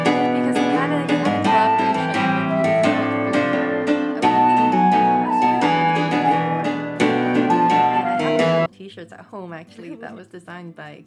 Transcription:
0.05 nylon-string guitar B2 E3 B3 D4 G#4, flute B4
0.55 nylon-string guitar B2 B3 D4 G#4
0.75 nylon-string guitar B2 E3
1.08 nylon-string guitar E2 B3 D4 G#4
1.25 nylon-string guitar G#2
1.44 nylon-string guitar A2 G3 C4 E4, flute A5
1.78 nylon-string guitar G3 C4 E4
1.94 nylon-string guitar E3, flute G5
2.14 nylon-string guitar A2 E3 G3 C4 E4
2.49 flute E5
2.64 nylon-string guitar A2
2.83 nylon-string guitar A2 F3 C4 D4, flute D5
3.33 nylon-string guitar C3 F3 C4 D4
3.52 nylon-string guitar A2
3.87 nylon-string guitar F3 C4 D4
4.22 nylon-string guitar B2 F#3 A3 D#4, flute A5
4.56 nylon-string guitar F#3 A3 D#4
4.72 nylon-string guitar F#3, flute G#5
4.92 nylon-string guitar F#2 B2 F#3 A3 D#4
5.25 flute B5
5.29 flute A5
5.42 nylon-string guitar B2
5.60 nylon-string guitar E3 B3 D4 G#4, flute G#5 B5
5.95 nylon-string guitar B3 D4 G#4
6.11 nylon-string guitar B2 B3 D4 G#4
6.31 nylon-string guitar B2 E3
6.64 nylon-string guitar B3 D4 G#4
7.00 nylon-string guitar B2 F3 A3 D4, flute G5
7.34 nylon-string guitar F3 A3 D4
7.49 nylon-string guitar F3, flute A5
7.70 nylon-string guitar B2 F3 A3 D4
8.02 flute F5
8.19 nylon-string guitar D#3, flute E5
8.39 nylon-string guitar E3 B3 E4 G#4

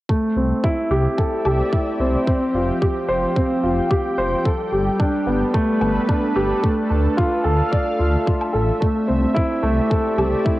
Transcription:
0.09 grand piano A3, analog synth pad C4, kick
0.36 detuned saw bass C2, grand piano C4
0.64 grand piano E4, kick
0.68 analog synth pad G4
0.90 detuned saw bass C2, grand piano G4
1.09 analog synth pad D5 E5
1.18 grand piano A4, kick
1.45 detuned saw bass C2, grand piano G4, low woodblock
1.73 grand piano E4, kick
2.00 detuned saw bass C2, grand piano C4
2.26 analog synth pad F3, grand piano C4, kick
2.54 detuned saw bass F1, grand piano F4
2.82 grand piano G4, kick
3.08 detuned saw bass F1, grand piano C5
3.25 analog synth pad G5
3.36 grand piano C4, kick
3.63 detuned saw bass F1, grand piano F4
3.90 grand piano G4, kick
4.18 detuned saw bass F1, grand piano C5
4.45 analog synth pad G3, grand piano A4, kick
4.72 detuned saw bass G1, grand piano G4
4.93 analog synth pad D4
5.00 grand piano D4, kick
5.26 detuned saw bass G1, grand piano B3
5.43 analog synth pad A4 B4
5.54 grand piano A3, kick
5.81 detuned saw bass G1, grand piano B3, low woodblock
6.09 grand piano D4, kick
6.36 detuned saw bass G1, grand piano G4
6.63 grand piano A3, kick
6.90 detuned saw bass D2, grand piano D4
7.17 grand piano F4, kick
7.36 analog synth pad F5
7.44 detuned saw bass D2, grand piano A4
7.62 analog synth pad E5
7.72 grand piano D5, kick
7.99 detuned saw bass D2, grand piano F4
8.26 grand piano F4, kick
8.41 low woodblock
8.53 detuned saw bass A1, grand piano A4
8.80 grand piano A3, analog synth pad C4, kick
9.08 detuned saw bass C2, grand piano C4
9.30 grand piano E4, analog synth pad G4 D5
9.36 kick
9.63 detuned saw bass C2, grand piano A3
9.90 grand piano A4, kick
10.18 detuned saw bass C2, grand piano G4, low woodblock
10.45 grand piano E4, kick

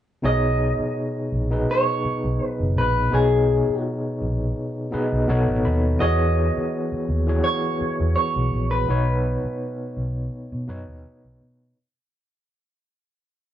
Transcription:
0.22 fingered electric bass B1, tine electric piano B2 B3 D#4 G#4 C#5, clean electric guitar D#5
0.79 muted fingered electric bass stroke
1.32 fingered electric bass A#1
1.50 tine electric piano B2 B3 D#4 G#4 B4
1.71 clean electric guitar C#5
2.05 muted fingered electric bass stroke
2.24 fingered electric bass B1
2.47 clean electric guitar B4
2.60 fingered electric bass F#1
2.76 fingered electric bass A#1, clean electric guitar B4
3.11 fingered electric bass B1, tine electric piano B2 B3 D#4 G#4 C#5, clean electric guitar G#4
3.69 muted fingered electric bass stroke
4.21 fingered electric bass A#1
4.91 tine electric piano B2 B3 D#4 G#4 B4 D#5, muted fingered electric bass stroke
5.12 fingered electric bass B1
5.28 fingered electric bass B1, tine electric piano B2 B3 D#4 A4 C#5 F#5
5.48 fingered electric bass A1
5.65 fingered electric bass D#2, tine electric piano B5
5.99 fingered electric bass E2, tine electric piano E3 B3 F#4 G#4 C#5, clean electric guitar D#5
6.56 muted fingered electric bass stroke
6.92 muted fingered electric bass stroke
7.09 fingered electric bass D#2
7.27 tine electric piano E3 B3 F#4 G#4 C#5
7.44 clean electric guitar C#5
7.81 muted fingered electric bass stroke
8.00 fingered electric bass E2
8.16 clean electric guitar C#5
8.36 fingered electric bass B1
8.53 fingered electric bass A#1
8.71 clean electric guitar B4
8.88 fingered electric bass B1, tine electric piano B2 B3 D#4 B4 C#5
9.44 muted fingered electric bass stroke
9.97 fingered electric bass B1
10.52 fingered electric bass B2
10.67 fingered electric bass F#2, tine electric piano B2 B3 D#4 B4 C#5
10.88 fingered electric bass D#2
11.05 muted fingered electric bass stroke
11.24 fingered electric bass B1
11.41 fingered electric bass B2

